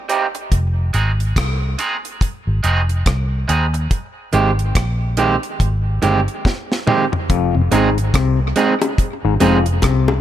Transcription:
0.09 G3 C4 D#4 G4, closed hi-hat
0.35 muted clean electric guitar stroke, closed hi-hat
0.52 F1, kick, closed hi-hat
0.93 G#1 G#3 C4 D#4 G#4, closed hi-hat
1.20 closed hi-hat
1.36 C2, kick, cross-stick, closed hi-hat
1.78 G#3 C4 D#4 G#4, closed hi-hat
2.05 closed hi-hat
2.21 kick, closed hi-hat
2.47 G#1
2.63 F1 G#3 C4 D#4 G#4, closed hi-hat
2.89 closed hi-hat
3.06 C2, kick, cross-stick, closed hi-hat
3.48 D#2 G#3 C4 D#4 G#4, closed hi-hat
3.74 muted clean electric guitar stroke, closed hi-hat
3.91 kick, closed hi-hat
4.33 G#1 D#3 G#3 C4 G4, closed hi-hat
4.59 closed hi-hat
4.75 A#1, kick, cross-stick, closed hi-hat
5.17 D#3 G#3 C4 G4, closed hi-hat
5.43 closed hi-hat
5.60 G#1, kick, closed hi-hat
6.02 G1 D#3 G#3 C4 G4, closed hi-hat
6.28 closed hi-hat
6.45 kick, snare
6.72 snare
6.87 D#3 G#3 C4 G4, mid tom
7.12 muted clean electric guitar stroke, floor tom
7.30 F1 F2, kick, closed hi-hat
7.55 F2 C3
7.71 G#1 G#2 G#3 C4 D#4 G#4, closed hi-hat, high bongo
7.98 closed hi-hat
8.14 C2 C3, kick, cross-stick, closed hi-hat
8.56 G#3 C4 D#4 G#4, closed hi-hat
8.82 closed hi-hat, high bongo
8.98 kick, closed hi-hat
9.25 G#1 G#2
9.40 F1 F2 G#3 C4 D#4 G#4, closed hi-hat, high bongo
9.66 closed hi-hat
9.82 C2 C3, kick, cross-stick, closed hi-hat, high bongo
10.08 high bongo

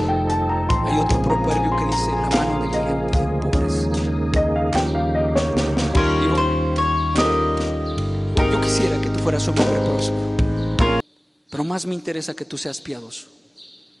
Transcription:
Already playing: F1 D#3 F3 G3 A3 D#4 A4 A5
0.09 G5
0.30 A5, closed hi-hat
0.49 A#5
0.69 A1 C6, kick, closed hi-hat
0.89 G#5
1.09 A#1 C#3 G#3 A#3 C4 G#4, kick, closed hi-hat
1.30 A#5
1.50 G#5, closed hi-hat
1.72 C6
1.92 A#5, closed hi-hat
2.13 G#5
2.32 F5, snare, clap, closed hi-hat
2.73 D#5, closed hi-hat
3.13 D2 F5, kick, closed hi-hat
3.52 D#2 F3 G#3 A#3 C#4 D#4, kick, closed hi-hat
3.94 snare, closed hi-hat
4.34 D#5, kick, closed hi-hat
4.56 F5
4.74 D#2 F3 G3 C#4 G4 G5, snare, clap
4.95 F5
5.15 D#5
5.36 C#5, snare
5.55 D2, snare
5.77 snare
5.93 D#2 D#3 G3 C#4 D#4 F4 G4 A#4 C6, kick, crash
6.35 C5, ride
6.76 C#5, ride
7.15 G3 C#4 D#4 F4 G4 A4 D#5, snare, clap, ride
7.19 A#4
7.24 A#4
7.57 snare, ride
7.97 G1, ride
8.36 G#1 G#2 G#3 A#3 D#4 G4 A#4, kick, ride
8.43 C4
8.77 snare, ride
9.18 ride
9.57 G#3 C4 D#4 G4 B4, snare, clap, ride
9.66 C5
9.99 ride
10.39 A1, kick, ride
10.79 A#1 A#2 A#3 C4 C#4 F4 G#4 A#4 C6, kick, ride
10.86 C#4

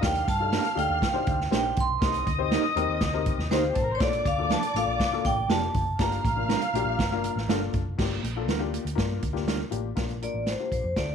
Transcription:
0.01 D#2 D4 D#4 G4 A#4 F5 G5 F6, kick, snare, closed hi-hat, muted conga
0.15 closed hi-hat, muted conga
0.27 G2 A5, kick, closed hi-hat, high conga
0.40 D4 D#4 G4 A4
0.53 A#3 D4 G4 A#4, snare, closed hi-hat, high conga
0.65 closed hi-hat
0.75 D2 D4 D#4 G4 A4 G5, closed hi-hat, high conga
0.89 D#2
1.02 kick, snare, closed hi-hat, muted conga, low conga
1.13 D4 D#4 G4 C5, muted picked electric bass stroke
1.27 D2, kick, closed hi-hat, high conga
1.41 snare
1.51 A#1 A#3 D4 D#4 G4 A#4 C5, snare, closed hi-hat, muted conga, high conga
1.56 G5
1.76 B1 C6, kick, closed hi-hat, high conga, low conga
2.01 C2 C4 D#4 G4 A#4 D#5 D#6, kick, snare, closed hi-hat
2.14 closed hi-hat, muted conga
2.27 D2, kick, closed hi-hat, high conga
2.38 C4 D#4 G4 C5
2.51 A#3 D#4 G4 A#4, snare, closed hi-hat, muted conga, high conga
2.76 D#2 C4 D#4 G4 A#4, closed hi-hat, high conga
2.88 D#2
3.01 D2, kick, snare, closed hi-hat, low conga
3.13 C4 D#4 G4 A#4, muted conga
3.26 kick, closed hi-hat, high conga
3.38 D#2, snare
3.50 D2 A#3 C4 D#4 G4 A#4 C5 D#5, snare, closed hi-hat, high conga
3.58 F4 F5
3.68 G4 G5
3.75 A1 A4 A5, kick, closed hi-hat, high conga, low conga
3.83 A#4 A#5
3.92 C5 C#5 C6
4.00 A#1 A#3 D4 F4 A4 D5 D6, kick, snare, closed hi-hat, muted conga
4.13 closed hi-hat, muted conga
4.25 D2 F5, kick, closed hi-hat, high conga
4.38 A#3 D4 F4 A4
4.50 F3 A#3 D4 A4 A5, snare, closed hi-hat, high conga
4.63 closed hi-hat, muted conga
4.74 A1 A#3 D4 F4 A4 F5, closed hi-hat, high conga
4.87 A#1
5.00 kick, snare, closed hi-hat, muted conga, low conga
5.12 A#3 D4 F4 A4, muted picked electric bass stroke
5.25 A1 G5, kick, closed hi-hat, high conga
5.48 F1 F3 A#3 D4 F4 G4 A4 A5, snare, closed hi-hat, muted conga, high conga
5.64 muted conga
5.74 F#1, kick, closed hi-hat, high conga, low conga
5.98 G1 A#3 D4 F4 G4 F5 A#5 F6, kick, snare, closed hi-hat, muted conga
6.12 closed hi-hat, muted conga
6.25 A1, kick, closed hi-hat, high conga
6.36 A#3 D4 F4 A#4
6.49 G3 D4 F4 A#4, snare, closed hi-hat, muted conga, high conga
6.61 closed hi-hat, muted conga
6.74 A#1 A#3 D4 F4 G4, closed hi-hat, high conga
6.85 A#1
6.98 G1, kick, snare, closed hi-hat, low conga
7.11 A#3 D4 F4 A#4, muted conga
7.24 closed hi-hat, high conga
7.36 A1, snare
7.48 G1 G3 A#3 D4 F4 A4 A#4, snare, closed hi-hat, muted conga, high conga
7.73 F#1, kick, closed hi-hat, high conga, low conga
7.98 G1 A#3 D4 F4 G4, kick, snare, crash, muted conga, low conga
8.11 muted conga
8.23 A#1, closed hi-hat, high conga
8.36 A#3 D4 F4 A4
8.48 D2 G3 D4 F4 A#4, snare, closed hi-hat, muted conga, high conga
8.59 A#3 D4 F4 G4, muted conga
8.74 closed hi-hat, high conga
8.85 D2, closed hi-hat
8.95 G2 A#3 D4 F4 A#4, kick, snare, closed hi-hat, muted conga, low conga
9.12 muted conga
9.22 D2, kick, closed hi-hat, high conga
9.33 A#3 D4 F4 G4, snare
9.47 G3 D4 F4 A#4, snare, closed hi-hat, muted conga, high conga
9.60 muted conga
9.71 A1 A#3 D4 F4 G4, closed hi-hat, low conga
9.95 A#1 A#3 D4 F4 A#4, kick, snare, closed hi-hat
10.09 closed hi-hat
10.22 A#3 D4 F4 A#4 D5, closed hi-hat
10.34 A1
10.46 C5, snare, closed hi-hat
10.59 A#3 D4 F4 G4
10.72 A#1 C5, kick, closed hi-hat
10.84 F2
10.96 D2 A3 D4 F4 A4 D5, kick, snare, closed hi-hat

